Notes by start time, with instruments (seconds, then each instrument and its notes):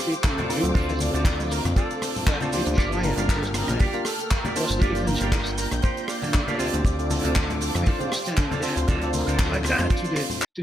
Already playing: string section C5 F5 D6
0.00 analog synth lead G4, shaker
0.12 closed hi-hat, shaker
0.24 analog synth lead A4, kick, clap, closed hi-hat, muted conga, shaker
0.37 clean electric guitar F4 A4 C5 D5, closed hi-hat, high conga, low conga, shaker
0.49 tine electric piano C4 D4 F4 A4, analog synth lead C5, open hi-hat, shaker
0.63 analog synth bass D2, closed hi-hat, shaker
0.74 analog synth bass D2, clean electric guitar F4 A4 C5 D5, kick, closed hi-hat, muted conga, shaker
0.88 tine electric piano C4 D4 F4 A4, closed hi-hat, shaker
1.00 analog synth lead D5, open hi-hat, high conga, shaker
1.13 analog synth bass D2, clean electric guitar F4 A4 C5 D5, closed hi-hat, muted conga, shaker
1.25 kick, clap, closed hi-hat, shaker
1.39 muted clean electric guitar stroke, closed hi-hat, shaker
1.51 analog synth lead A#4, open hi-hat, shaker
1.65 analog synth bass F2, cross-stick, closed hi-hat, muted conga, high conga, shaker
1.75 clean electric guitar F4 A4 C5 D5, analog synth lead A4, kick, closed hi-hat, shaker
1.91 closed hi-hat, shaker
2.02 cross-stick, open hi-hat, muted conga, shaker
2.16 open hi-hat, low conga, shaker
2.27 kick, clap, closed hi-hat, shaker
2.40 tine electric piano C4 D4 F4 A4, clean electric guitar F4 A4 C5 D5, closed hi-hat, high conga, shaker
2.52 analog synth bass D2, tine electric piano A#3 D4 F4 G4, analog synth lead C5, open hi-hat, muted conga, shaker
2.67 analog synth bass D2, closed hi-hat, shaker
2.77 analog synth bass G1, string section A#3 G5 F6, clean electric guitar F4 G4 A#4 D5, analog synth lead D5, kick, closed hi-hat, shaker
2.91 tine electric piano A#3 D4 F4 A5, closed hi-hat, shaker
3.03 analog synth lead A#4, open hi-hat, muted conga, high conga, shaker
3.17 analog synth bass G1, clean electric guitar F4 G4 A#4 D5, closed hi-hat, shaker
3.29 kick, clap, closed hi-hat, shaker
3.43 closed hi-hat, low conga, shaker
3.54 analog synth lead A#4, cross-stick, open hi-hat, muted conga, shaker
3.68 analog synth bass A#1, cross-stick, closed hi-hat, high conga, shaker
3.79 clean electric guitar F4 G4 A#4 D5, analog synth lead G4, kick, open hi-hat, shaker
3.93 tine electric piano A#3 D4 F4 A#4, closed hi-hat, muted conga, shaker
4.05 analog synth lead A4, cross-stick, open hi-hat, shaker
4.19 closed hi-hat, shaker
4.30 analog synth lead A#4, kick, clap, closed hi-hat, shaker
4.44 clean electric guitar F4 G4 A#4 D5, closed hi-hat, muted conga, high conga, low conga, shaker
4.56 tine electric piano A#3 D4 F4 A5, analog synth lead C5, open hi-hat, shaker
4.70 analog synth bass G1, closed hi-hat, shaker
4.81 analog synth bass G1, clean electric guitar F4 G4 A#4 D5, analog synth lead D5, string section G6, kick, closed hi-hat, muted conga, shaker
4.94 tine electric piano A#3 D4 F4, closed hi-hat, shaker
5.07 analog synth lead A#4, open hi-hat, high conga, shaker
5.20 analog synth bass G1, clean electric guitar F4 G4 A#4 D5, closed hi-hat, shaker
5.32 kick, clap, closed hi-hat, muted conga, shaker
5.46 muted clean electric guitar stroke, closed hi-hat, shaker
5.58 analog synth lead A#4, clean electric guitar A#5, open hi-hat, shaker
5.71 analog synth bass A#1, cross-stick, closed hi-hat, muted conga, high conga, shaker
5.82 clean electric guitar F4 G4 A#4 D5 G5, analog synth lead C5, kick, closed hi-hat, shaker
5.97 closed hi-hat, shaker
6.08 analog synth lead D5, clean electric guitar F5, cross-stick, open hi-hat, shaker
6.22 open hi-hat, muted conga, low conga, shaker
6.34 clean electric guitar D5, kick, clap, closed hi-hat, shaker
6.47 tine electric piano A#3 D4 F4 A4, clean electric guitar F4 G4 A#4 D5, closed hi-hat, high conga, shaker
6.58 analog synth bass D2, tine electric piano C4 D4 F4 G4, clean electric guitar F4 A4 C5 D5, analog synth lead C5, string section C5 F5 D6, open hi-hat, muted conga, shaker
6.74 analog synth bass D2, closed hi-hat, shaker
6.85 analog synth bass D2, analog synth lead D5, kick, closed hi-hat, shaker
6.98 tine electric piano C4 D4 F4 A4, closed hi-hat, shaker
7.10 analog synth lead A4, open hi-hat, muted conga, high conga, shaker
7.23 analog synth bass D2, clean electric guitar F4 A4 C5 D5, closed hi-hat, shaker
7.35 kick, clap, closed hi-hat, shaker
7.49 muted clean electric guitar stroke, closed hi-hat, muted conga, low conga, shaker
7.61 analog synth lead A4, open hi-hat, shaker
7.75 analog synth bass F2, cross-stick, closed hi-hat, high conga, shaker
7.86 clean electric guitar F4 A4 C5 D5, analog synth lead F4, kick, open hi-hat, shaker
8.00 tine electric piano C4 D4 F4 C5, closed hi-hat, muted conga, shaker
8.12 analog synth lead G4, cross-stick, open hi-hat, shaker
8.26 closed hi-hat, shaker
8.37 analog synth lead A4, kick, clap, closed hi-hat, muted conga, shaker
8.50 clean electric guitar F4 A4 C5 D5, closed hi-hat, high conga, low conga, shaker
8.62 tine electric piano C4 D4 F4 A4, analog synth lead C5, string section C6, open hi-hat, shaker
8.77 analog synth bass D2, closed hi-hat, shaker
8.87 analog synth bass D2, clean electric guitar F4 A4 C5 D5, analog synth lead D5, kick, closed hi-hat, muted conga, shaker
9.02 tine electric piano C4 D4 F4 A4, closed hi-hat, shaker
9.13 analog synth lead A#4, open hi-hat, high conga, shaker
9.27 analog synth bass D2, clean electric guitar F4 A4 C5 D5, closed hi-hat, muted conga, shaker
9.39 analog synth lead A4, kick, clap, closed hi-hat, shaker
9.52 muted clean electric guitar stroke, closed hi-hat, low conga, shaker
9.64 analog synth lead F4, cross-stick, clap, open hi-hat, shaker
9.78 analog synth bass F2, cross-stick, closed hi-hat, muted conga, high conga, shaker
9.89 clean electric guitar F4 A4 C5 D5, kick, closed hi-hat, shaker
10.04 closed hi-hat, shaker
10.16 cross-stick, open hi-hat, muted conga, shaker
10.30 open hi-hat, low conga, shaker
10.41 clap, closed hi-hat, shaker